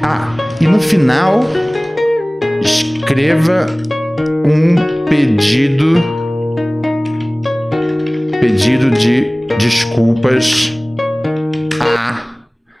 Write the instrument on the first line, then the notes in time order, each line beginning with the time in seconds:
hollow-body jazz guitar
Already playing: A#2 D#3 D#4
0.39 C#5
0.65 D#3 A#4
1.27 C#5
1.55 F#4
1.75 G#4
1.97 A#4
2.20 G4
2.42 A#2 G#4
2.65 D#4
3.03 C#5
3.30 D#4
3.91 C#5
4.18 D#3
4.77 F#4 C#5
5.07 D#4
5.38 G#4
5.94 A#2 A#4
6.57 D#4
6.84 D#4
7.45 C#5
7.72 D#3 F#4
8.33 F#4
8.61 D#4
8.92 G#4
9.50 A#2 A#4
10.36 D#4
10.99 C#5
11.24 D#3
11.85 A#4 C#5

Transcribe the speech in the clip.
Ah, e no final, escreva um pedido. Pedido de desculpas a.